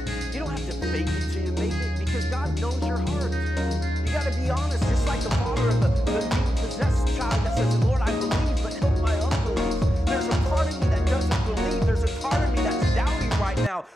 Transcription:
Already playing: A#1 G#3 C#4 D#4 G#4 C5 F5, downlifter
0.06 G#4, open hi-hat, low conga
0.21 tambourine
0.32 tambourine
0.46 tambourine, high conga
0.57 open hi-hat
0.71 tambourine
0.81 D#2 F#3 C#4 D#4 F4 A#4 C#5, tambourine
0.96 tambourine
1.07 D#4, open hi-hat, high conga, low conga
1.21 tambourine
1.32 tambourine
1.46 tambourine
1.57 F#3 C#4 D#4 F4 A#4, open hi-hat
1.70 G#4, tambourine, high conga
1.82 tambourine
1.96 tambourine
2.07 F4, open hi-hat, low conga
2.21 tambourine
2.32 tambourine
2.45 tambourine, high conga
2.57 open hi-hat
2.71 tambourine
2.81 F#3 C#4 D#4 F4 A#4, tambourine
2.96 tambourine
3.06 open hi-hat, high conga, low conga
3.21 tambourine
3.32 D#4, tambourine
3.46 tambourine
3.57 F#3 C#4 D#4 F4 A#4, open hi-hat
3.70 tambourine, high conga
3.82 F4, tambourine
3.96 tambourine
4.06 G#4, open hi-hat, low conga
4.21 tambourine
4.32 tambourine
4.45 tambourine, high conga
4.57 open hi-hat
4.71 tambourine
4.81 A#1 G#3 A#3 C#4 D#4 G#4 C5, kick, crash, tambourine, impact
4.96 tambourine
5.07 cross-stick, open hi-hat
5.21 A#1, tambourine
5.32 kick, clap, tambourine
5.46 A#4, tambourine
5.57 A#2 A#3 C#4 D#4 G#4 C5, cross-stick, clap, open hi-hat
5.71 tambourine
5.82 C#5, kick, tambourine
5.96 A#1, tambourine
6.06 A#3 C#4 D#4 G#4 D#5, open hi-hat
6.21 tambourine
6.32 A#1, kick, clap, tambourine
6.46 tambourine
6.57 open hi-hat
6.71 tambourine
6.81 A#1 A#3 C#4 D#4 F4 G#4 C5, kick, tambourine
6.96 tambourine
7.07 open hi-hat
7.21 A#1, tambourine
7.32 kick, clap, tambourine
7.46 F5, tambourine
7.57 A#2 A#3 C#4 D#4 G#4 C5, open hi-hat
7.71 tambourine
7.82 kick, tambourine
7.96 A#1, tambourine
8.06 A#3 C#4 D#4 G#4 D#5, open hi-hat
8.21 D#5, tambourine
8.32 A#1, kick, clap, tambourine
8.46 tambourine
8.57 open hi-hat
8.71 tambourine
8.81 D#2 F#3 A#3 D#4 F4 F#4 C#5 F5, kick, tambourine
8.96 tambourine
9.07 cross-stick, open hi-hat
9.21 D#2, tambourine
9.32 kick, clap, tambourine
9.46 A#4, tambourine
9.57 D#1 A#3 D#4 F4 F#4 C#5, cross-stick, clap, open hi-hat
9.71 tambourine
9.82 C#5, kick, tambourine
9.96 D#2, tambourine
10.06 A#3 D#4 F4 F#4 F5, open hi-hat
10.21 tambourine
10.32 D#2, kick, clap, tambourine
10.46 C#5, tambourine
10.57 open hi-hat
10.71 tambourine
10.82 D#2 A#3 D#4 F4 F#4 C#5, kick, tambourine
10.96 tambourine
11.07 C#5, cross-stick, open hi-hat
11.21 D#2, tambourine
11.32 kick, clap, tambourine
11.46 tambourine
11.57 D#1 A#3 D#4 F4 F#4 A#4 C#5, open hi-hat
11.71 tambourine
11.82 kick, tambourine
11.96 D#2, tambourine
12.07 open hi-hat
12.21 tambourine
12.32 A#1 A#3 D#4 F4 F#4 F5, kick, clap, tambourine
12.46 tambourine
12.57 A#3 D#4 F4 F#4 C#5, open hi-hat
12.71 tambourine
12.82 A#1 G#3 A#3 C#4 D#4 F4 G#4 C5, kick, tambourine
12.96 G#4, tambourine
13.07 F4, cross-stick, open hi-hat
13.21 A#1, tambourine, low conga
13.32 kick, clap, tambourine
13.46 tambourine
13.57 A#2 A#3 C#4 D#4 G#4 C5, open hi-hat

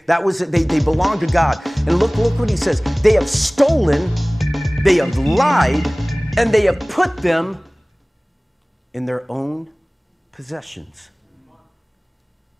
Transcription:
0.56 D2, kick, closed hi-hat
0.70 snare
0.80 kick, closed hi-hat
0.93 D2, kick
1.04 snare, closed hi-hat
1.28 kick, closed hi-hat
1.41 D2
1.52 closed hi-hat
1.66 snare
1.76 D2, closed hi-hat
1.90 snare
2.00 snare, closed hi-hat
2.14 A1, snare
2.25 closed hi-hat
2.48 D2, kick, closed hi-hat
2.62 snare
2.72 kick, closed hi-hat
2.86 D2, snare
2.96 kick, closed hi-hat
3.10 kick, closed hi-hat
3.21 snare
3.34 D2, kick, closed hi-hat
3.44 closed hi-hat
3.58 snare
3.68 D2, closed hi-hat
3.93 snare, closed hi-hat
4.06 A1
4.17 open hi-hat
4.40 D2 D3, kick, closed hi-hat
4.54 snare
4.65 kick, closed hi-hat
4.78 D2, kick
4.89 snare, closed hi-hat
5.02 F3
5.13 kick, closed hi-hat
5.26 D2 A3
5.37 F3, closed hi-hat
5.50 snare
5.61 D2, closed hi-hat
5.74 snare
5.84 A3, snare, closed hi-hat
5.98 A1, snare
6.09 D3, closed hi-hat
6.22 D3
6.33 D2 F3, kick, closed hi-hat
6.46 C3, snare
6.57 kick, closed hi-hat
6.69 D2 F3, kick
6.80 A3, snare, closed hi-hat
7.05 kick, closed hi-hat
7.18 D2, snare
7.28 F3, snare, closed hi-hat
7.42 C3, snare
7.52 D2, closed hi-hat
7.65 snare, closed hi-hat
7.77 A3, snare
7.89 A1 D3, closed hi-hat
8.00 snare, closed hi-hat
8.14 D3

